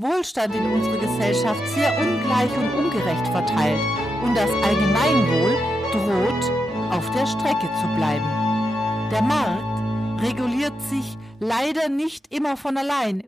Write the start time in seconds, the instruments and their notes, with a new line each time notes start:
0.47 harpsichord A3 E4 A4, violin section A4, violin A4
0.51 double bass section A1, harpsichord A2, cello section A2, viola section F#4, violin section A5
0.62 violin B4, violin section B4 B5
0.75 violin section C#5 C#6, violin C#5
0.99 double bass section B1, harpsichord B2, cello section B2, viola section E4, violin section A4 A5, violin A4
1.24 violin B4, violin section B4 B5
1.49 double bass section G#1, harpsichord G#2, cello section G#2, viola section E4, violin C#5, violin section C#5 C#6
1.61 violin section D5 D6, violin D5
1.74 violin section E5 E6, violin E5
1.94 harpsichord B3 E4 G#4
1.99 double bass section A1, harpsichord A2, cello section A2, viola section D4, violin section D5 D6, violin D5
2.24 violin C#5, violin section C#5 C#6
2.36 violin B4, violin section B4 B5
2.48 double bass section C#2, harpsichord C#3, cello section C#3, violin C#5, violin section C#5 C#6
2.60 violin D5, violin section D5 D6
2.73 violin C#5, violin section C#5 C#6
2.98 double bass section B1, harpsichord B2, cello section B2, violin B4, violin section B4 B5
3.11 violin A4, violin section A4 A5
3.23 violin G#4, violin section G#4 G#5
3.42 harpsichord A3 E4 A4
3.47 double bass section A1, harpsichord A2, cello section A2, viola section C#4, violin section A4 A5, violin A4
3.60 violin section B4 B5, violin B4
3.72 violin C#5, violin section C#5 C#6
3.97 double bass section C#2, harpsichord C#3, cello section C#3, viola section E4, violin A4, violin section A4 A5
4.22 violin section B4 B5, violin B4
4.44 harpsichord A3 F#4 A4, violin section C#6
4.48 double bass section D2, harpsichord D2, cello section D2, viola section F#4, violin C#5, violin section C#5
4.74 violin D5, violin section D5 D6
4.96 harpsichord A3 E4 A4, violin section C#6
5.00 double bass section E1, cello section E2, harpsichord E2, viola section A4, violin section C#5, violin C#5
5.28 violin B4, violin section B4 B5
5.54 double bass section E2, harpsichord E3, cello section E3, violin A4, violin section A4 A5
5.83 violin C#5, violin section C#5 C#6
6.06 harpsichord B3 D4 G#4
6.10 double bass section E1, harpsichord E2, cello section E2, viola section G#4, violin B4, violin section B4 B5
6.68 double bass section A1, harpsichord A2, cello section A2, viola section C#4, violin C#5, violin section A5
6.75 harpsichord A3
6.82 harpsichord C#4
6.89 harpsichord E4
6.97 harpsichord A4
7.04 harpsichord E5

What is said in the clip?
Wohlstand in unserer Gesellschaft sehr ungleich und ungerecht verteilt und das Allgemeinwohl droht auf der Strecke zu bleiben. Der Markt reguliert sich leider nicht immer von allein,